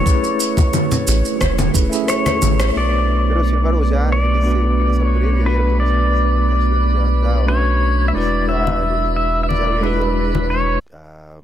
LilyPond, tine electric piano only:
\new Staff \with { instrumentName = "Tine electric piano" } { \time 4/4 \key b \dorian \tempo 4 = 89 <a cis' e' gis' b'>2~ <a cis' e' gis' b'>8 <a cis' e' gis' b'>16 <a cis' e' gis' e''>4~ <a cis' e' gis' e''>16 | <a b d' fis' b'>2~ <a b d' fis' b'>8 <a b d' fis' b'>4. | <a b d' fis' b'>2. <a cis' d' fis' b'>4 | <gis d' e' fis' b'>2~ <gis d' e' fis' b'>8 <gis d' e' fis' b'>4. | }